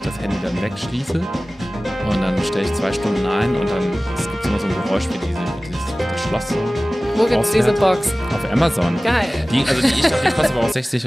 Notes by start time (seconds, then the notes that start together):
0.02 A#1 C#3 G#3 C#4 F4 C5, kick, closed hi-hat, shekere
0.18 F3 A#3 D#4 G#4, muted clean electric guitar stroke, closed hi-hat, shekere
0.28 G#3 C#4 F4 C5, kick, snare, closed hi-hat, high conga, claves, shekere
0.43 A#1, muted clean electric guitar stroke, snare, closed hi-hat, shekere
0.54 G2 G3 G#3 C#4 F4 C5, closed hi-hat, claves, shekere
0.69 F3 A#3 D#4 G#4, muted clean electric guitar stroke, closed hi-hat, high conga, shekere
0.82 A#1 F3, kick, open hi-hat, high conga, low conga, shekere
0.95 muted clean electric guitar stroke, snare, shekere
1.07 F2 D#3, muted clean electric guitar stroke, closed hi-hat, high conga, claves, shekere
1.20 F3 G#3 A#3 C#4 D#4 F4 G#4 C5, closed hi-hat, shekere
1.33 G#1 F3, kick, snare, closed hi-hat, high conga, shekere
1.48 muted clean electric guitar stroke, snare, high conga, claves, shekere
1.58 G1 F3 G#3 C#4 F4 C5, closed hi-hat, low conga, shekere
1.73 F3 G#3 A#3 D#4 G#4, muted clean electric guitar stroke, closed hi-hat, low conga, shekere
1.85 F1 C4 C5, muted clean electric guitar stroke, snare, low conga, claves, shekere
1.99 G#3 C#4 F4 C5, floor tom, low conga, shekere
2.10 F1 F3 G#3 D#4 G4 C5, kick, snare, closed hi-hat, shekere
2.26 muted clean electric guitar stroke, closed hi-hat
2.36 G#1 D#3 F3 G#3 A#3 D#4 G#4 C5, muted clean electric guitar stroke, kick, snare, closed hi-hat, high conga, claves, shekere
2.52 muted clean electric guitar stroke, snare, shekere
2.63 D#2 F3 G#3 D#4 G4 C5, snare, closed hi-hat, claves, shekere
2.78 muted clean electric guitar stroke, snare
2.89 A#1 C3 F3 G#3 A#3 D#4 G#4, open hi-hat, low conga, shekere
3.04 muted clean electric guitar stroke, snare, closed hi-hat, high conga, shekere
3.15 A#1, muted clean electric guitar stroke, closed hi-hat, claves, shekere
3.29 G#3 D#4 G4 C5, closed hi-hat
3.41 F1, kick, snare, closed hi-hat, high conga, shekere
3.54 D#3 F3 A#3 D#4 G#4, muted clean electric guitar stroke, claves, shekere
3.66 G#1 G#3 D#4 G4 C5, kick, closed hi-hat, shekere
3.81 D#3, muted clean electric guitar stroke, closed hi-hat, high conga, shekere
3.92 C2 A#4, muted clean electric guitar stroke, open hi-hat, low conga, claves, shekere
3.97 A#3
4.06 F3 A#3 D#4 G4 G#4 C5, closed hi-hat
4.18 A#1 F3 G#3 C#4 F4 C5, kick, snare, closed hi-hat, shekere
4.32 muted clean electric guitar stroke, closed hi-hat
4.44 C#2 D#3 F3 C#4 F4 C5, kick, snare, closed hi-hat, high conga, claves, shekere
4.58 G#3, muted clean electric guitar stroke, snare, closed hi-hat, shekere
4.69 G2 F3 G#3 A#3 C#4 D#4 F4 G#4 C5, kick, snare, closed hi-hat, claves, shekere
4.83 C4, muted clean electric guitar stroke, snare, closed hi-hat
4.95 D#2 A#2, open hi-hat, low conga, shekere
5.09 C4, muted clean electric guitar stroke, snare, high conga, shekere
5.21 D#2 D#3 F3, muted clean electric guitar stroke, closed hi-hat, claves, shekere
5.34 F3 G#3 A#3 C#4 D#4 F4 G#4 C5, closed hi-hat
5.46 A#1, kick, snare, closed hi-hat, high conga, shekere
5.61 D#3, muted clean electric guitar stroke, claves, shekere
5.73 C#2 G#3 C#4 F4 C5, kick, closed hi-hat, shekere
5.87 D#3 F3 A#3 D#4 G#4, muted clean electric guitar stroke, closed hi-hat, high conga, shekere
5.98 F2 C4 C5, muted clean electric guitar stroke, closed hi-hat, high conga, low conga, claves, shekere
6.13 F3 C#4 F4 C5, closed hi-hat
6.23 F1 F3 G#3 D#4 G4 C5, kick, closed hi-hat, shekere
6.38 muted clean electric guitar stroke, closed hi-hat
6.48 G#1 D#3 F3 G#3 A#3 D#4 G#4, kick, snare, closed hi-hat, high conga, claves, shekere
6.52 G#3 G4 C5
6.65 muted clean electric guitar stroke, snare, shekere
6.75 D#2 F3 G#3 D#4 G4 C5, closed hi-hat, claves, shekere
6.91 muted clean electric guitar stroke, snare
7.00 A#1 F3 A#3 D#4 G#4, open hi-hat, low conga, shekere
7.06 G#3
7.15 muted clean electric guitar stroke, snare, closed hi-hat, high conga, shekere
7.27 A#1 D#3, muted clean electric guitar stroke, closed hi-hat, claves, shekere
7.41 F3 G#3 D#4 G4 C5, closed hi-hat
7.52 F1, kick, snare, closed hi-hat, high conga, shekere
7.66 D#3 F3 A#3 D#4 G#4, muted clean electric guitar stroke, snare, claves, shekere
7.78 G#1 G#3 D#4 G4 C5, kick, snare, closed hi-hat, shekere
7.92 D#3, muted clean electric guitar stroke, closed hi-hat, high conga, shekere
8.04 C2 A#3 A#4, muted clean electric guitar stroke, open hi-hat, low conga, claves, shekere
8.19 F3 A#3 D#4 G4 G#4 C5, closed hi-hat
8.30 A#1 F3 G#3 C#4 F4 C5, kick, closed hi-hat, shekere
8.45 muted clean electric guitar stroke, closed hi-hat
8.56 C#2 D#3 G#3 C#4 F4, kick, snare, closed hi-hat, high conga, claves, shekere
8.70 muted clean electric guitar stroke, closed hi-hat, shekere
8.81 G2 F3 G#3 A#3 C#4 D#4 F4 G#4 C5, kick, snare, closed hi-hat, claves, shekere
8.96 muted clean electric guitar stroke, snare, closed hi-hat, high conga
9.07 D#2 C3, open hi-hat, low conga, shekere
9.22 muted clean electric guitar stroke, snare, high conga, shekere
9.32 D#2 D#3, muted clean electric guitar stroke, closed hi-hat, claves, shekere
9.47 F3 G#3 A#3 C#4 D#4 F4 G#4 C5, closed hi-hat, low conga
9.58 A#1, kick, closed hi-hat, high conga, shekere
9.73 D#3, muted clean electric guitar stroke, claves, shekere
9.84 C#2 G#3 C#4 F4 C5, kick, closed hi-hat, high conga, shekere
9.99 D#3 F3 A#3 D#4 G#4, muted clean electric guitar stroke, closed hi-hat, high conga, shekere
10.10 F2 C5, muted clean electric guitar stroke, closed hi-hat, low conga, claves, shekere
10.14 C4
10.24 F3 C#4 F4 C5, closed hi-hat, low conga
10.35 F1 F3 G#3 D#4 G4 C5, kick, closed hi-hat, shekere
10.50 muted clean electric guitar stroke, closed hi-hat
10.62 G#1 D#3 F3 G#3 A#3 D#4 G#4 C5, kick, snare, closed hi-hat, high conga, claves, shekere
10.67 G#3